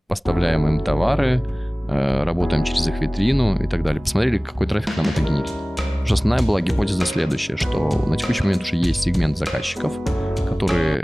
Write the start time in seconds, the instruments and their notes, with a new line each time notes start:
0.25 upright bass F#1, grand piano F#3 A3 C#4 E4 A4
0.88 upright bass G#1
1.49 upright bass A1
1.97 muted upright bass stroke
2.09 upright bass F#1
2.40 upright bass E1, grand piano F#3 B3 D#4 E4 G#4
3.32 upright bass F#1
3.93 upright bass C#2
4.42 muted upright bass stroke
4.55 upright bass D2
4.87 snare
5.05 snare
5.15 upright bass D#2, grand piano G3 C#4 D#4 E4 G#4, kick, closed hi-hat
5.24 grand piano A#4
5.47 closed hi-hat, shaker
5.77 upright bass C#2, cross-stick, closed hi-hat
6.08 kick, shaker
6.38 upright bass E2, kick, closed hi-hat
6.69 grand piano G3 C#4 D#4 E4 A#4, kick, shaker
6.87 muted upright bass stroke
7.00 upright bass G1, cross-stick, closed hi-hat
7.18 cross-stick
7.30 shaker
7.60 upright bass G#1, grand piano G#3 B3 D#4 F#4 B4, kick, closed hi-hat
7.91 kick, closed hi-hat, shaker
8.22 upright bass D#2, cross-stick, closed hi-hat
8.42 cross-stick
8.53 shaker
8.83 upright bass F#1, kick, closed hi-hat
9.14 kick, closed hi-hat, shaker
9.32 muted upright bass stroke
9.45 upright bass F1, cross-stick, closed hi-hat
9.76 grand piano G#3 B3 D#4 F#4 B4, shaker
10.06 upright bass F#1, grand piano F#3 A3 C#4 E4 A4, kick, closed hi-hat
10.37 kick, closed hi-hat, shaker
10.67 upright bass G#1, tenor saxophone C#4, cross-stick, closed hi-hat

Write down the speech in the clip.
поставляем им товары, а, работаем через их витрину и так далее. Посмотрели, какой трафик нам это генерит. Потому что основная была гипотеза следующая, что на текущий момент уже есть сегмент заказчиков, которые